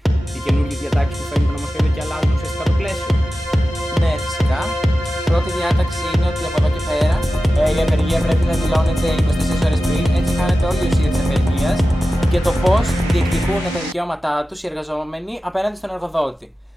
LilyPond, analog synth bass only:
\new Staff \with { instrumentName = "Analog synth bass" } { \clef bass \time 4/4 \key c \phrygian \tempo 4 = 138 r1 | r1 | r1 | r1 |
r16 f,,16 f,,16 f,,16 r16 f,,16 f,,16 f,,16 r16 f,16 ees,,16 f,,16 r16 f,,16 f,,16 f,,16 | r16 f,,16 f,,16 f,,16 r16 f,,16 f,,16 f,,16 r16 f,16 ees,,16 f,,16 r16 f,,16 f,,16 f,,16 | r16 f,,16 f,,16 f,,16 r16 f,,16 f,,16 f,,16 r16 f,16 ees,,16 f,,16 r16 f,,16 f,,16 f,,16 | r16 f,,16 f,,16 f,,16 r16 f,,16 f,,16 f,,16 r16 f,16 ees,,16 f,,16 r4 | }